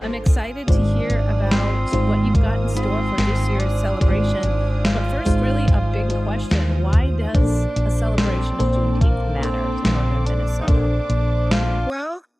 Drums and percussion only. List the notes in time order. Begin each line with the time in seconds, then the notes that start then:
0.26 kick, closed hi-hat
0.68 kick, closed hi-hat
1.10 closed hi-hat
1.51 snare, closed hi-hat
1.93 closed hi-hat
2.35 kick, closed hi-hat
2.77 closed hi-hat
3.18 snare, closed hi-hat
3.60 closed hi-hat
4.01 kick, closed hi-hat
4.43 closed hi-hat
4.85 snare, closed hi-hat
5.26 kick, closed hi-hat
5.68 kick, closed hi-hat
6.10 closed hi-hat
6.51 snare, closed hi-hat
6.93 kick, closed hi-hat
7.35 kick, closed hi-hat
7.76 closed hi-hat
8.18 snare, closed hi-hat
8.60 closed hi-hat
9.01 kick, closed hi-hat
9.43 closed hi-hat
9.85 snare, closed hi-hat
10.26 closed hi-hat
10.68 kick, closed hi-hat
11.10 closed hi-hat
11.51 snare, closed hi-hat